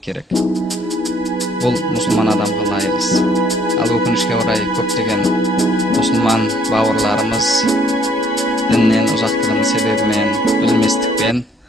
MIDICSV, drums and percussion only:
0, 0, Header, 1, 2, 480
1, 0, Start_track
1, 0, Key_signature, 4, "major"
1, 0, Tempo, 697674
1, 241, Time_signature, 4, 2, 24, 8
1, 7781, End_track
2, 0, Start_track
2, 0, Title_t, "Drums"
2, 244, Note_on_c, 9, 82, 40
2, 313, Note_off_c, 9, 82, 0
2, 379, Note_on_c, 9, 82, 17
2, 447, Note_off_c, 9, 82, 0
2, 485, Note_on_c, 9, 82, 65
2, 554, Note_off_c, 9, 82, 0
2, 621, Note_on_c, 9, 82, 29
2, 690, Note_off_c, 9, 82, 0
2, 724, Note_on_c, 9, 82, 38
2, 793, Note_off_c, 9, 82, 0
2, 861, Note_on_c, 9, 82, 18
2, 930, Note_off_c, 9, 82, 0
2, 966, Note_on_c, 9, 82, 64
2, 1034, Note_off_c, 9, 82, 0
2, 1105, Note_on_c, 9, 82, 28
2, 1174, Note_off_c, 9, 82, 0
2, 1207, Note_on_c, 9, 82, 39
2, 1276, Note_off_c, 9, 82, 0
2, 1344, Note_on_c, 9, 82, 20
2, 1413, Note_off_c, 9, 82, 0
2, 1446, Note_on_c, 9, 82, 67
2, 1514, Note_off_c, 9, 82, 0
2, 1584, Note_on_c, 9, 82, 28
2, 1653, Note_off_c, 9, 82, 0
2, 1688, Note_on_c, 9, 82, 38
2, 1757, Note_off_c, 9, 82, 0
2, 1824, Note_on_c, 9, 82, 19
2, 1893, Note_off_c, 9, 82, 0
2, 1926, Note_on_c, 9, 82, 61
2, 1995, Note_off_c, 9, 82, 0
2, 2068, Note_on_c, 9, 82, 28
2, 2137, Note_off_c, 9, 82, 0
2, 2169, Note_on_c, 9, 82, 41
2, 2238, Note_off_c, 9, 82, 0
2, 2306, Note_on_c, 9, 82, 18
2, 2375, Note_off_c, 9, 82, 0
2, 2409, Note_on_c, 9, 82, 66
2, 2478, Note_off_c, 9, 82, 0
2, 2544, Note_on_c, 9, 82, 31
2, 2612, Note_off_c, 9, 82, 0
2, 2650, Note_on_c, 9, 82, 40
2, 2719, Note_off_c, 9, 82, 0
2, 2787, Note_on_c, 9, 82, 21
2, 2855, Note_off_c, 9, 82, 0
2, 2889, Note_on_c, 9, 82, 67
2, 2957, Note_off_c, 9, 82, 0
2, 3027, Note_on_c, 9, 82, 29
2, 3096, Note_off_c, 9, 82, 0
2, 3131, Note_on_c, 9, 82, 39
2, 3199, Note_off_c, 9, 82, 0
2, 3266, Note_on_c, 9, 82, 21
2, 3334, Note_off_c, 9, 82, 0
2, 3367, Note_on_c, 9, 82, 71
2, 3436, Note_off_c, 9, 82, 0
2, 3502, Note_on_c, 9, 82, 30
2, 3571, Note_off_c, 9, 82, 0
2, 3606, Note_on_c, 9, 82, 39
2, 3675, Note_off_c, 9, 82, 0
2, 3745, Note_on_c, 9, 82, 21
2, 3814, Note_off_c, 9, 82, 0
2, 3846, Note_on_c, 9, 82, 70
2, 3915, Note_off_c, 9, 82, 0
2, 3984, Note_on_c, 9, 82, 30
2, 4053, Note_off_c, 9, 82, 0
2, 4086, Note_on_c, 9, 82, 41
2, 4155, Note_off_c, 9, 82, 0
2, 4226, Note_on_c, 9, 82, 20
2, 4295, Note_off_c, 9, 82, 0
2, 4329, Note_on_c, 9, 82, 76
2, 4398, Note_off_c, 9, 82, 0
2, 4467, Note_on_c, 9, 82, 31
2, 4536, Note_off_c, 9, 82, 0
2, 4570, Note_on_c, 9, 82, 40
2, 4639, Note_off_c, 9, 82, 0
2, 4707, Note_on_c, 9, 82, 19
2, 4776, Note_off_c, 9, 82, 0
2, 4807, Note_on_c, 9, 82, 68
2, 4876, Note_off_c, 9, 82, 0
2, 4943, Note_on_c, 9, 82, 31
2, 5012, Note_off_c, 9, 82, 0
2, 5044, Note_on_c, 9, 82, 43
2, 5113, Note_off_c, 9, 82, 0
2, 5183, Note_on_c, 9, 82, 21
2, 5252, Note_off_c, 9, 82, 0
2, 5284, Note_on_c, 9, 82, 76
2, 5353, Note_off_c, 9, 82, 0
2, 5424, Note_on_c, 9, 82, 31
2, 5492, Note_off_c, 9, 82, 0
2, 5525, Note_on_c, 9, 82, 38
2, 5594, Note_off_c, 9, 82, 0
2, 5660, Note_on_c, 9, 82, 21
2, 5729, Note_off_c, 9, 82, 0
2, 5762, Note_on_c, 9, 82, 75
2, 5830, Note_off_c, 9, 82, 0
2, 5901, Note_on_c, 9, 82, 31
2, 5970, Note_off_c, 9, 82, 0
2, 6004, Note_on_c, 9, 82, 40
2, 6073, Note_off_c, 9, 82, 0
2, 6140, Note_on_c, 9, 82, 20
2, 6209, Note_off_c, 9, 82, 0
2, 6242, Note_on_c, 9, 82, 72
2, 6311, Note_off_c, 9, 82, 0
2, 6379, Note_on_c, 9, 82, 33
2, 6448, Note_off_c, 9, 82, 0
2, 6487, Note_on_c, 9, 82, 43
2, 6555, Note_off_c, 9, 82, 0
2, 6622, Note_on_c, 9, 82, 19
2, 6690, Note_off_c, 9, 82, 0
2, 6728, Note_on_c, 9, 82, 67
2, 6797, Note_off_c, 9, 82, 0
2, 6863, Note_on_c, 9, 82, 30
2, 6931, Note_off_c, 9, 82, 0
2, 6965, Note_on_c, 9, 82, 41
2, 7034, Note_off_c, 9, 82, 0
2, 7107, Note_on_c, 9, 82, 22
2, 7176, Note_off_c, 9, 82, 0
2, 7209, Note_on_c, 9, 82, 67
2, 7277, Note_off_c, 9, 82, 0
2, 7347, Note_on_c, 9, 82, 31
2, 7416, Note_off_c, 9, 82, 0
2, 7447, Note_on_c, 9, 82, 42
2, 7516, Note_off_c, 9, 82, 0
2, 7583, Note_on_c, 9, 82, 21
2, 7652, Note_off_c, 9, 82, 0
2, 7690, Note_on_c, 9, 82, 70
2, 7758, Note_off_c, 9, 82, 0
2, 7781, End_track
0, 0, End_of_file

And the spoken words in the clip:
керек. Бұл мұсылман адамға лайық іс ал өкінішке орай көптеген мұсылман бауырларымыз діннен ұзақтығының себебімен білместікпен